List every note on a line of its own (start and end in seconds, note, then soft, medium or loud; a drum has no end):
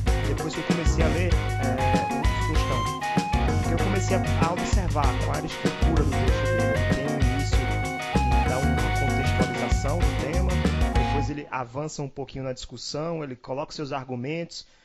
0.06 0.34 G#1 medium
0.06 0.20 C4 medium
0.06 0.26 F#4 medium
0.06 0.20 F#4 medium
0.06 0.27 A#4 medium
0.06 0.27 C5 medium
0.06 kick loud
0.06 closed hi-hat loud
0.06 cowbell medium
0.06 muted conga soft
0.23 0.35 G#2 medium
0.23 0.35 D#3 medium
0.23 snare soft
0.23 closed hi-hat soft
0.23 muted conga soft
0.37 0.51 C4 medium
0.37 0.51 F#4 medium
0.37 muted overdriven electric guitar stroke soft
0.37 closed hi-hat medium
0.37 cowbell medium
0.37 high conga soft
0.53 0.67 F#4 soft
0.53 0.68 A#4 medium
0.53 0.68 C5 medium
0.53 closed hi-hat soft
0.68 0.76 C4 soft
0.68 0.88 F#4 medium
0.68 0.77 F#4 soft
0.68 0.84 A#4 medium
0.68 0.84 D#5 medium
0.68 snare medium
0.68 cowbell medium
0.85 0.99 C2 medium
0.85 0.98 G#2 medium
0.85 0.98 D#3 medium
0.85 muted overdriven electric guitar stroke soft
0.85 kick medium
0.85 closed hi-hat medium
1.00 1.15 F#1 loud
1.00 1.13 A#3 medium
1.00 1.13 C4 medium
1.00 1.15 F#4 medium
1.00 1.13 F#4 medium
1.00 1.15 A#4 medium
1.00 1.15 C5 medium
1.00 kick medium
1.00 open hi-hat medium
1.00 cowbell medium
1.00 high conga medium
1.00 low conga medium
1.16 1.30 G1 medium
1.16 muted overdriven electric guitar stroke soft
1.16 closed hi-hat medium
1.30 1.73 G#1 loud
1.30 1.44 G#2 medium
1.30 1.44 D#3 medium
1.30 1.50 F#4 medium
1.30 1.47 A#4 medium
1.30 1.46 C5 medium
1.30 1.76 F#5 medium
1.30 kick loud
1.30 closed hi-hat medium
1.30 cowbell medium
1.30 muted conga soft
1.48 muted overdriven electric guitar stroke soft
1.48 closed hi-hat medium
1.48 muted conga soft
1.61 1.75 A#3 medium
1.61 1.75 C4 medium
1.61 1.75 F#4 medium
1.61 muted overdriven electric guitar stroke soft
1.61 closed hi-hat medium
1.78 1.92 F#1 medium
1.78 1.85 C4 soft
1.78 1.93 F#4 soft
1.78 1.85 F#4 soft
1.78 1.93 A#4 medium
1.78 1.92 C5 medium
1.78 2.24 G#5 loud
1.78 closed hi-hat soft
1.78 high conga medium
1.93 2.07 G#2 medium
1.93 2.06 D#3 medium
1.93 snare loud
1.93 cowbell medium
1.93 muted conga soft
1.93 high conga medium
2.10 2.21 A#3 medium
2.10 2.21 C4 medium
2.10 2.21 F#4 medium
2.10 muted overdriven electric guitar stroke medium
2.10 closed hi-hat medium
2.22 2.52 G#1 medium
2.22 2.32 C4 soft
2.22 2.44 F#4 medium
2.22 2.32 F#4 medium
2.22 2.40 A#4 medium
2.22 2.40 D#5 medium
2.22 2.54 B5 loud
2.22 kick loud
2.22 closed hi-hat medium
2.22 low conga medium
2.40 muted overdriven electric guitar stroke soft
2.40 snare soft
2.40 closed hi-hat medium
2.54 2.83 G#1 medium
2.54 2.68 C4 medium
2.54 2.74 F#4 medium
2.54 2.69 F#4 medium
2.54 2.75 A#4 loud
2.54 2.75 C5 loud
2.54 2.99 C6 loud
2.54 kick medium
2.54 closed hi-hat loud
2.54 cowbell medium
2.54 muted conga soft
2.71 2.83 G#2 medium
2.71 2.83 D#3 medium
2.71 closed hi-hat soft
2.71 muted conga soft
2.85 2.99 C4 medium
2.85 2.99 F#4 medium
2.85 muted overdriven electric guitar stroke soft
2.85 closed hi-hat medium
2.85 high conga medium
3.01 3.15 F#4 medium
3.01 3.16 A#4 medium
3.01 3.16 D#5 medium
3.01 3.48 G#5 medium
3.01 closed hi-hat medium
3.16 muted overdriven electric guitar stroke soft
3.16 snare loud
3.16 cowbell medium
3.16 muted conga soft
3.33 3.46 C2 medium
3.33 3.45 A#3 medium
3.33 3.45 C4 medium
3.33 3.46 F#4 medium
3.33 3.45 F#4 medium
3.33 3.46 A#4 medium
3.33 3.48 D#5 medium
3.33 kick loud
3.33 closed hi-hat medium
3.33 muted conga soft
3.46 3.63 F#1 loud
3.46 3.61 G#2 medium
3.46 3.61 D#3 medium
3.46 3.76 F#5 medium
3.46 muted overdriven electric guitar stroke soft
3.46 open hi-hat medium
3.46 cowbell medium
3.46 high conga medium
3.46 low conga medium
3.63 3.78 G1 medium
3.63 3.76 A#3 medium
3.63 3.76 C4 medium
3.63 3.77 F#4 medium
3.63 muted overdriven electric guitar stroke medium
3.63 closed hi-hat medium
3.77 4.21 G#1 loud
3.77 3.92 G#2 medium
3.77 3.92 D#3 medium
3.77 3.98 F#4 loud
3.77 3.93 A#4 loud
3.77 3.93 C5 loud
3.77 4.36 F#5 medium
3.77 closed hi-hat medium
3.77 cowbell medium
3.94 muted overdriven electric guitar stroke medium
3.94 closed hi-hat soft
3.94 muted conga soft
4.08 4.23 A#3 medium
4.08 4.23 C4 medium
4.08 4.23 F#4 medium
4.08 muted overdriven electric guitar stroke soft
4.08 closed hi-hat medium
4.24 4.40 F#1 medium
4.24 4.33 C4 soft
4.24 4.39 F#4 soft
4.24 4.40 A#4 medium
4.24 4.40 D#5 medium
4.24 closed hi-hat soft
4.24 high conga medium
4.40 4.54 G#2 medium
4.40 4.54 D#3 medium
4.40 muted overdriven electric guitar stroke soft
4.40 snare loud
4.40 cowbell medium
4.40 muted conga soft
4.40 high conga medium
4.57 4.69 A#3 medium
4.57 4.69 C4 medium
4.57 4.69 F#4 medium
4.57 4.70 F#4 medium
4.57 4.71 A#4 medium
4.57 4.71 C5 loud
4.57 closed hi-hat medium
4.57 muted conga soft
4.71 5.00 G#1 medium
4.71 4.79 C4 soft
4.71 4.79 F#4 medium
4.71 muted overdriven electric guitar stroke soft
4.71 kick loud
4.71 closed hi-hat loud
4.71 low conga medium
4.88 muted overdriven electric guitar stroke soft
4.88 snare soft
4.88 closed hi-hat medium
5.02 5.31 G#1 medium
5.02 5.16 C4 medium
5.02 5.23 F#4 loud
5.02 5.16 F#4 medium
5.02 5.23 A#4 loud
5.02 5.23 C5 medium
5.02 kick medium
5.02 closed hi-hat medium
5.02 cowbell medium
5.02 muted conga soft
5.19 5.31 G#2 medium
5.19 5.31 D#3 medium
5.19 snare soft
5.19 closed hi-hat soft
5.33 5.47 C4 medium
5.33 5.47 F#4 medium
5.33 muted overdriven electric guitar stroke soft
5.33 closed hi-hat medium
5.33 high conga soft
5.50 5.64 F#4 medium
5.50 5.65 A#4 medium
5.50 5.65 C5 medium
5.50 closed hi-hat medium
5.64 5.85 F#4 loud
5.64 5.86 A#4 loud
5.64 5.86 D#5 loud
5.64 snare loud
5.64 cowbell medium
5.64 muted conga soft
5.81 5.95 C2 medium
5.81 5.93 A#3 medium
5.81 5.93 C4 medium
5.81 5.94 F#4 medium
5.81 kick medium
5.81 closed hi-hat medium
5.81 muted conga soft
5.96 6.11 F#1 loud
5.96 6.10 G#2 medium
5.96 6.09 D#3 medium
5.96 muted overdriven electric guitar stroke medium
5.96 kick loud
5.96 open hi-hat medium
5.96 cowbell medium
5.96 high conga medium
5.96 low conga medium
6.12 6.26 G1 medium
6.12 6.24 A#3 medium
6.12 6.24 C4 medium
6.12 6.24 F#4 medium
6.12 6.26 F#4 medium
6.12 6.27 A#4 medium
6.12 6.27 C5 medium
6.12 closed hi-hat medium
6.27 6.69 G#1 loud
6.27 6.40 G#2 medium
6.27 6.40 D#3 medium
6.27 6.48 F#4 medium
6.27 6.44 A#4 loud
6.27 6.77 C5 loud
6.27 6.43 C5 medium
6.27 kick loud
6.27 closed hi-hat medium
6.27 cowbell medium
6.27 muted conga soft
6.44 muted overdriven electric guitar stroke soft
6.44 closed hi-hat medium
6.58 6.71 A#3 medium
6.58 6.72 C4 medium
6.58 6.72 F#4 loud
6.58 muted overdriven electric guitar stroke soft
6.58 closed hi-hat medium
6.74 6.89 F#1 medium
6.74 6.90 F#4 medium
6.74 6.90 A#4 medium
6.74 6.89 C5 medium
6.74 7.21 D#5 loud
6.74 closed hi-hat soft
6.74 high conga medium
6.90 7.03 G#2 medium
6.90 7.03 D#3 medium
6.90 snare loud
6.90 cowbell medium
6.90 muted conga soft
6.90 high conga medium
7.05 7.18 A#3 medium
7.05 7.18 C4 medium
7.05 7.18 F#4 medium
7.05 muted overdriven electric guitar stroke medium
7.05 closed hi-hat medium
7.05 muted conga soft
7.20 7.49 G#1 medium
7.20 7.28 C4 soft
7.20 7.40 F#4 medium
7.20 7.28 F#4 medium
7.20 7.38 A#4 medium
7.20 7.37 D#5 loud
7.20 7.51 F#5 loud
7.20 kick loud
7.20 closed hi-hat medium
7.20 low conga medium
7.37 muted overdriven electric guitar stroke soft
7.37 snare soft
7.37 closed hi-hat medium
7.51 7.80 G#1 medium
7.51 7.65 C4 medium
7.51 7.72 F#4 medium
7.51 7.65 F#4 medium
7.51 7.73 A#4 medium
7.51 7.73 C5 medium
7.51 8.15 F#5 loud
7.51 kick loud
7.51 closed hi-hat loud
7.51 cowbell medium
7.51 muted conga soft
7.68 7.80 G#2 medium
7.68 7.80 D#3 medium
7.68 closed hi-hat soft
7.68 muted conga soft
7.83 7.96 C4 medium
7.83 7.96 F#4 medium
7.83 muted overdriven electric guitar stroke soft
7.83 closed hi-hat medium
7.83 high conga soft
8.00 8.13 F#4 medium
8.00 8.14 A#4 medium
8.00 8.14 D#5 medium
8.00 closed hi-hat soft
8.13 8.42 C2 loud
8.13 8.45 G#5 loud
8.13 muted overdriven electric guitar stroke soft
8.13 snare loud
8.13 cowbell medium
8.30 8.42 A#3 medium
8.30 8.42 C4 medium
8.30 8.42 F#4 medium
8.30 8.44 F#4 medium
8.30 8.45 A#4 medium
8.30 8.46 D#5 medium
8.30 kick loud
8.30 closed hi-hat medium
8.30 muted conga soft
8.44 8.58 G#2 medium
8.44 8.58 D#3 medium
8.44 10.63 F#5 loud
8.44 muted overdriven electric guitar stroke soft
8.44 cowbell medium
8.44 high conga medium
8.44 low conga medium
8.48 open hi-hat medium
8.62 8.76 D#2 medium
8.62 8.74 A#3 medium
8.62 8.74 C4 medium
8.62 8.74 F#4 medium
8.62 muted overdriven electric guitar stroke medium
8.62 closed hi-hat medium
8.76 9.19 G#1 loud
8.76 8.90 G#2 medium
8.76 8.90 D#3 medium
8.76 8.97 F#4 medium
8.76 8.93 A#4 loud
8.76 8.92 C5 medium
8.76 closed hi-hat medium
8.76 cowbell medium
8.76 muted conga soft
8.93 muted overdriven electric guitar stroke soft
8.93 closed hi-hat medium
8.93 muted conga soft
9.07 9.21 A#3 medium
9.07 9.21 C4 medium
9.07 9.21 F#4 loud
9.07 muted overdriven electric guitar stroke soft
9.07 closed hi-hat medium
9.24 9.38 F#1 medium
9.24 9.31 C4 soft
9.24 9.31 F#4 soft
9.24 9.37 F#4 soft
9.24 9.38 A#4 medium
9.24 9.38 D#5 medium
9.24 closed hi-hat medium
9.24 high conga medium
9.38 9.52 G#2 medium
9.38 9.52 D#3 medium
9.38 muted overdriven electric guitar stroke soft
9.38 snare loud
9.38 cowbell medium
9.38 high conga medium
9.54 9.67 A#3 medium
9.54 9.67 C4 medium
9.54 9.69 F#4 medium
9.54 9.67 F#4 medium
9.54 9.70 A#4 medium
9.54 9.70 C5 medium
9.54 closed hi-hat medium
9.70 9.99 G#1 medium
9.70 9.77 C4 soft
9.70 9.78 F#4 medium
9.70 muted overdriven electric guitar stroke soft
9.70 kick loud
9.70 closed hi-hat medium
9.70 low conga medium
9.85 muted overdriven electric guitar stroke medium
9.85 closed hi-hat medium
10.00 10.17 G#1 medium
10.00 10.14 C4 medium
10.00 10.21 F#4 medium
10.00 10.15 F#4 medium
10.00 10.21 A#4 loud
10.00 10.21 C5 loud
10.00 kick medium
10.00 closed hi-hat loud
10.00 cowbell medium
10.00 muted conga soft
10.19 10.30 G#2 medium
10.19 10.30 D#3 medium
10.19 snare soft
10.19 closed hi-hat soft
10.19 muted conga soft
10.33 10.48 C2 medium
10.33 10.46 C4 medium
10.33 10.46 F#4 medium
10.33 muted overdriven electric guitar stroke soft
10.33 closed hi-hat medium
10.33 high conga medium
10.49 10.63 D#2 medium
10.49 10.63 F#4 medium
10.49 10.64 A#4 medium
10.49 10.63 C5 medium
10.49 closed hi-hat soft
10.64 10.79 D#2 medium
10.64 10.85 F#4 medium
10.64 10.85 A#4 medium
10.64 10.86 D#5 loud
10.64 snare loud
10.64 cowbell medium
10.64 muted conga soft
10.81 10.92 A#3 medium
10.81 10.92 C4 medium
10.81 10.92 F#4 medium
10.81 kick medium
10.81 closed hi-hat medium
10.81 muted conga soft
10.93 11.25 G#1 loud
10.93 11.19 A#3 medium
10.93 11.19 C4 medium
10.93 11.15 F#4 medium
10.93 11.19 F#4 loud
10.93 11.15 A#4 medium
10.93 11.16 C5 medium
10.93 11.23 G#5 medium
10.93 kick loud
10.93 crash medium
10.93 cowbell medium
10.93 high conga medium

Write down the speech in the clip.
depois que eu comecei a ler é, o Tostão. Porque eu comecei a, a, observar qual era a estrutura do texto dele. Ele tem um início que dá uma contextualização do tema, depois ele avança um pouquinho na discussão, ele coloca seus argumentos,